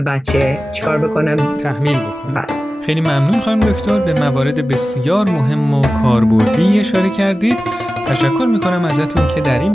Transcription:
0.28 0.35 G#3 medium
0.28 frame drum medium
0.28 darbuka dum medium
0.35 0.42 F3 medium
0.41 0.82 G#3 medium
0.82 1.40 A3 medium
0.82 darbuka tek medium
0.82 frame drum medium
1.38 1.86 D4 medium
1.87 1.93 D4 medium
1.94 2.48 E4 medium
2.49 3.05 D4 medium
2.49 darbuka tek medium
2.49 frame drum medium
2.79 darbuka ka soft
3.05 3.33 E4 medium
3.33 3.62 C4 medium
3.33 darbuka ka soft
3.61 3.90 B3 medium
3.61 frame drum medium
3.61 darbuka dum medium
3.89 4.17 C4 medium
4.16 4.72 B3 medium
4.73 5.27 B3 medium
4.73 darbuka tek medium
4.73 frame drum medium
5.27 5.82 A3 medium
5.83 6.40 A3 medium
5.83 frame drum medium
5.83 darbuka dum medium
6.39 6.46 B3 medium
6.39 darbuka tek medium
6.39 frame drum medium
6.46 6.53 C4 medium
6.54 6.92 B3 medium
6.95 7.50 E4 medium
7.51 7.57 F4 medium
7.58 7.65 F4 medium
7.66 7.70 F4 medium
7.72 7.79 F4 medium
7.80 7.87 F4 medium
7.88 7.95 F4 medium
7.96 8.03 F4 medium
8.06 8.13 E4 medium
8.06 darbuka tek medium
8.06 frame drum medium
8.13 8.20 F4 medium
8.21 8.62 E4 medium
8.34 darbuka ka soft
8.62 8.89 F4 medium
8.89 9.16 D4 medium
8.89 darbuka ka soft
9.17 9.44 C4 medium
9.17 darbuka dum medium
9.17 frame drum medium
9.45 9.73 D4 medium

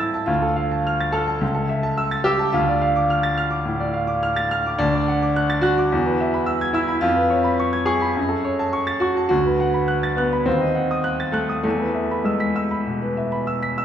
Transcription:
0.00 0.31 E3 soft
0.00 0.27 E4 medium
0.00 0.31 A4 soft
0.00 0.31 E5 medium
0.00 0.14 A5 medium
0.00 0.31 E6 medium
0.00 0.31 A6 medium
0.14 0.28 A5 soft
0.26 1.38 D2 medium
0.26 1.13 F4 medium
0.42 0.65 A4 medium
0.56 0.80 F5 medium
0.71 0.94 A5 medium
0.87 1.09 F6 medium
1.00 1.23 A6 medium
1.12 1.53 A4 medium
1.12 1.36 F6 medium
1.27 1.42 A5 medium
1.41 2.51 C#2 medium
1.55 1.78 A4 soft
1.69 1.92 E5 medium
1.83 2.06 A5 medium
1.97 2.21 E6 medium
2.11 2.34 A6 medium
2.24 2.53 G4 medium
2.24 2.49 E6 medium
2.39 2.54 A5 medium
2.53 3.63 D2 medium
2.53 4.22 F4 medium
2.69 2.91 D5 medium
2.81 3.05 F5 medium
2.96 3.19 D6 medium
3.10 3.33 F6 medium
3.23 3.46 A6 medium
3.37 3.60 F6 medium
3.50 3.74 D6 medium
3.65 3.88 A2 medium
3.80 4.03 D5 medium
3.93 4.16 F5 medium
4.07 4.31 D6 medium
4.23 4.46 F6 medium
4.36 4.60 A6 medium
4.51 4.74 F6 medium
4.66 4.80 D6 medium
4.79 5.89 D2 medium
4.79 5.63 D4 loud
4.95 5.17 D5 medium
5.08 5.30 F#5 medium
5.22 5.44 D6 medium
5.36 5.59 F#6 medium
5.50 5.72 A6 medium
5.62 6.74 F#4 medium
5.62 5.86 F#6 medium
5.78 5.92 D6 medium
5.92 7.00 E2 medium
6.06 6.28 B4 medium
6.20 6.43 E5 medium
6.34 6.56 B5 medium
6.46 6.69 E6 medium
6.61 6.84 G#6 medium
6.73 7.02 E4 medium
6.73 6.97 E6 medium
6.88 7.03 B5 medium
7.01 8.13 F2 medium
7.01 7.87 F4 medium
7.16 7.39 B4 medium
7.30 7.54 C#5 medium
7.44 7.68 B5 medium
7.59 7.83 C#6 medium
7.73 7.96 G#6 medium
7.86 9.01 G#4 medium
7.86 8.10 C#6 medium
8.02 8.17 B5 medium
8.17 9.28 F#2 medium
8.29 8.53 A4 medium
8.45 8.68 C#5 medium
8.59 8.82 A5 medium
8.73 8.96 C#6 medium
8.87 9.11 A6 medium
9.00 9.27 F#4 medium
9.00 9.25 C#6 medium
9.17 9.31 A5 medium
9.29 10.42 D2 medium
9.29 10.16 F#4 medium
9.46 9.69 B4 medium
9.60 9.83 F#5 medium
9.74 9.97 B5 medium
9.88 10.11 F#6 medium
10.03 10.26 A6 medium
10.17 10.46 B3 medium
10.17 10.41 F#6 medium
10.33 10.47 B5 medium
10.46 11.61 D#2 medium
10.46 11.34 C4 medium
10.61 10.84 D#5 medium
10.75 10.98 F#5 soft
10.91 11.14 D#6 medium
11.04 11.28 F#6 medium
11.20 11.44 A6 medium
11.32 11.62 A3 medium
11.32 11.58 F#6 medium
11.49 11.64 D#6 soft
11.63 12.82 E2 medium
11.63 12.25 A3 medium
11.80 12.04 B4 soft
11.94 12.19 E5 soft
12.11 12.35 B5 soft
12.24 13.76 G#3 medium
12.24 12.50 E6 medium
12.40 12.65 B6 medium
12.56 12.80 E6 soft
12.71 12.95 B5 soft
12.87 13.10 B2 soft
13.02 13.26 B4 soft
13.17 13.41 E5 soft
13.32 13.56 B5 medium
13.47 13.71 E6 medium
13.62 13.85 B6 medium
13.78 13.85 E6 medium

